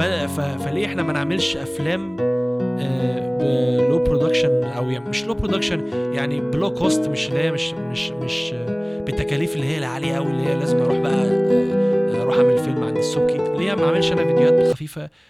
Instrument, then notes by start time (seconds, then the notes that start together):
nylon-string guitar
Already playing: F#2
0.19 C#3
0.60 A#3
0.99 E4
1.39 A#4
1.80 E4
2.18 B2
2.60 F#3
2.99 B3
3.40 D#4
3.79 B4
4.20 D#4
4.62 C#3
5.06 G#3
5.48 G#3 E4
5.92 B2
6.38 A3
6.83 A3 D#4
7.31 E3
7.76 G#3
8.21 E4
8.67 G#3
9.12 G#4
9.59 E4
10.03 E3
10.25 G4
10.46 B4
10.67 B3
10.90 G4
11.10 G3
11.30 G4
11.50 B3
11.71 G3
11.93 G4
12.14 B4
12.35 B3
12.57 D#3
12.76 A4
12.95 B4
13.16 B3
13.39 A4
13.57 A3
13.78 E3
13.96 G4
14.17 B4
14.36 B3
14.58 G4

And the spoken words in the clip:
ف... فليه إحنا ما نعملش أفلام ب low production أو يعني مش low production يعني ب low cost مش اللي هي مش مش مش آه، بالتكاليف اللي هي العالية قوي اللي هي لازم أروح بقى آه، أروح أعمل فيلم عند السبكي. ليه ما أعملش أنا فيديوهات خفيفة